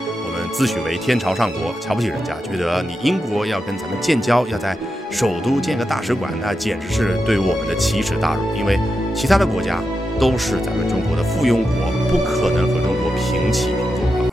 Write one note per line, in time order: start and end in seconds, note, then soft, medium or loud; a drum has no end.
0.00 2.11 A3 medium
0.00 2.14 C#4 medium
0.00 2.14 E4 medium
0.00 2.11 A4 soft
0.00 2.14 C#5 medium
0.00 0.66 C#6 medium
0.07 0.15 A2 soft
0.07 0.15 E3 soft
0.07 0.24 A4 soft
0.36 0.44 A2 soft
0.36 0.45 A3 soft
0.36 0.54 C#4 medium
0.66 0.75 A2 medium
0.66 0.84 A3 medium
0.66 0.94 C#4 medium
0.66 0.95 D6 medium
0.96 1.04 A2 soft
0.96 1.04 E3 soft
0.96 1.14 A4 medium
0.96 1.56 E6 medium
1.55 1.63 A2 medium
1.55 1.73 A3 medium
1.55 1.83 C#4 soft
1.55 1.85 C#6 medium
1.84 1.93 A2 soft
1.84 1.93 E3 soft
1.84 2.02 A4 soft
1.84 2.15 G#5 medium
2.14 2.23 B2 medium
2.14 4.49 A3 medium
2.14 2.32 B3 medium
2.14 6.90 B3 medium
2.14 2.42 D4 soft
2.14 4.53 F#4 medium
2.14 4.48 A4 soft
2.14 4.52 D5 medium
2.14 3.33 F#5 medium
2.44 2.52 B2 soft
2.44 2.52 A3 soft
2.44 2.62 A4 soft
2.73 2.82 B2 soft
2.73 2.82 B3 soft
2.73 2.91 D4 medium
3.03 3.11 B2 medium
3.03 3.21 B3 medium
3.03 3.31 D4 soft
3.33 3.41 B2 soft
3.33 3.41 A3 soft
3.33 3.51 A4 soft
3.33 4.23 B5 medium
3.92 4.01 B2 soft
3.92 4.10 B3 medium
3.92 4.20 D4 soft
4.22 4.31 B2 soft
4.22 4.30 A3 soft
4.22 4.40 A4 soft
4.22 4.52 A5 medium
4.51 4.60 E2 soft
4.51 4.70 E3 medium
4.51 6.90 G#3 medium
4.51 4.79 B3 soft
4.51 6.89 E4 medium
4.51 6.69 G#4 soft
4.51 6.89 E5 medium
4.51 6.30 G#5 medium
4.81 4.90 E2 soft
4.81 4.90 E3 soft
4.81 4.99 E4 soft
5.11 5.39 E2 soft
5.11 5.29 G#3 medium
5.11 5.20 G#3 soft
5.40 5.71 F#2 soft
5.40 5.58 E3 medium
5.40 5.69 B3 soft
5.70 6.01 G#2 soft
5.70 5.78 E3 soft
5.70 5.88 E4 soft
6.01 6.30 F#2 soft
6.30 6.60 E2 soft
6.30 6.48 E3 medium
6.30 6.58 B3 soft
6.59 6.89 D2 soft
6.59 6.68 E3 soft
6.59 6.77 E4 soft
6.89 7.42 A1 soft
6.89 11.67 A1 medium
6.89 7.08 A2 medium
6.89 7.42 A2 soft
6.89 11.61 A2 soft
6.89 11.61 E3 soft
6.89 11.61 A3 soft
6.89 7.07 A3 medium
6.89 6.98 A3 soft
6.89 11.61 A3 medium
6.89 11.61 C#4 medium
6.89 11.61 E4 soft
6.89 6.98 E4 soft
6.89 11.61 E4 medium
6.89 8.05 C#5 medium
6.89 11.61 E5 medium
6.89 8.05 C#6 medium
6.89 taiko medium
7.19 7.37 A2 medium
7.19 7.27 A3 soft
7.19 7.27 E4 soft
7.19 7.37 A4 soft
7.49 8.01 A1 medium
7.49 8.02 A1 soft
7.49 8.02 A2 soft
7.49 7.67 A3 soft
7.49 7.57 A3 soft
7.49 7.67 E4 medium
7.49 7.57 E4 soft
7.79 7.97 A2 medium
7.79 7.97 A3 medium
7.79 7.87 A3 soft
7.79 7.87 E4 soft
7.79 taiko medium
8.08 8.61 A1 soft
8.08 8.26 A2 medium
8.08 8.61 A2 medium
8.08 8.16 A3 soft
8.08 8.16 E4 soft
8.08 9.28 A4 medium
8.08 9.27 A5 medium
8.38 8.46 A3 soft
8.38 8.56 A3 medium
8.38 8.46 E4 soft
8.38 8.56 E4 soft
8.68 9.20 A1 soft
8.68 9.21 A1 soft
8.68 8.86 A2 medium
8.68 9.21 A2 soft
8.68 8.86 A3 medium
8.68 8.76 A3 soft
8.68 8.76 E4 soft
8.68 taiko medium
8.97 9.15 A3 medium
8.97 9.06 A3 soft
8.97 9.15 E4 medium
8.97 9.06 E4 soft
9.27 9.80 A1 soft
9.27 9.80 A1 medium
9.27 9.45 A2 medium
9.27 9.80 A2 soft
9.27 9.45 A3 medium
9.27 9.35 A3 soft
9.27 9.35 E4 soft
9.27 10.46 E4 medium
9.27 10.44 E5 medium
9.27 taiko medium
9.57 9.75 A2 medium
9.57 9.65 A3 soft
9.57 9.65 E4 soft
9.57 9.75 A4 soft
9.87 10.39 A1 soft
9.87 10.39 A2 soft
9.87 10.04 A3 soft
9.87 9.95 A3 soft
9.87 9.95 E4 soft
9.87 10.05 E4 medium
10.16 10.34 A2 medium
10.16 10.24 A3 soft
10.16 10.34 A3 medium
10.16 10.24 E4 soft
10.16 taiko medium
10.46 10.99 A1 soft
10.46 10.99 A1 medium
10.46 10.64 A2 medium
10.46 10.99 A2 soft
10.46 10.54 A3 soft
10.46 10.54 E4 soft
10.46 11.05 F#4 medium
10.46 11.06 F#5 medium
10.76 10.94 A3 medium
10.76 10.85 A3 soft
10.76 10.94 E4 medium
10.76 10.84 E4 soft
11.05 11.58 A1 soft
11.05 11.23 A2 medium
11.05 11.58 A2 medium
11.05 11.23 A3 medium
11.05 11.14 A3 soft
11.05 11.64 E4 medium
11.05 11.14 E4 soft
11.05 11.65 E5 medium
11.05 taiko medium
11.35 11.53 A3 medium
11.35 11.43 A3 soft
11.35 11.43 E4 soft
11.35 11.53 E4 medium
11.64 12.17 B1 medium
11.64 12.18 B1 medium
11.64 14.29 B1 medium
11.64 14.29 A2 medium
11.64 11.82 B2 medium
11.64 12.18 B2 soft
11.64 14.29 F#3 medium
11.64 14.29 A3 medium
11.64 11.73 A3 soft
11.64 14.29 B3 soft
11.64 14.29 B3 medium
11.64 11.83 B3 medium
11.64 14.29 D4 soft
11.64 11.73 D4 soft
11.64 14.29 F#4 medium
11.64 14.29 B4 medium
11.64 12.81 D5 medium
11.64 12.81 D6 medium
11.64 taiko medium
11.94 12.12 B2 medium
11.94 12.03 A3 soft
11.94 12.03 D4 soft
11.94 12.13 A4 soft
12.24 12.77 B1 medium
12.24 12.77 B2 soft
12.24 12.32 A3 soft
12.24 12.42 B3 soft
12.24 12.32 D4 soft
12.24 12.42 F#4 medium
12.53 12.71 B2 medium
12.53 12.62 A3 soft
12.53 12.72 B3 medium
12.53 12.62 D4 soft
12.53 taiko medium
12.83 13.36 B1 medium
12.83 13.01 B2 medium
12.83 13.36 B2 medium
12.83 12.92 A3 soft
12.83 12.92 D4 soft
12.83 14.03 B4 medium
12.83 14.03 B5 medium
13.13 13.22 A3 soft
13.13 13.31 B3 medium
13.13 13.22 D4 soft
13.13 13.31 F#4 medium
13.43 13.96 B1 medium
13.43 13.88 B1 medium
13.43 13.61 B2 medium
13.43 13.96 B2 medium
13.43 13.51 A3 soft
13.43 13.61 B3 medium
13.43 13.51 D4 soft
13.43 taiko medium
13.73 13.81 A3 soft
13.73 13.91 B3 medium
13.73 13.81 D4 soft
13.73 13.91 F#4 medium
14.02 14.29 B1 medium
14.02 14.21 B2 medium
14.02 14.29 B2 medium
14.02 14.11 A3 soft
14.02 14.20 B3 medium
14.02 14.10 D4 soft
14.02 14.29 F#4 medium
14.02 14.29 F#5 medium
14.02 taiko medium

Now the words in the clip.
我们自诩为天朝上国，瞧不起人家，觉得你英国要跟咱们建交，要在首都建个大使馆，那简直是对我们的奇耻大辱。因为其他的国家都是咱们中国的附庸国，不可能和中国平起平坐啊！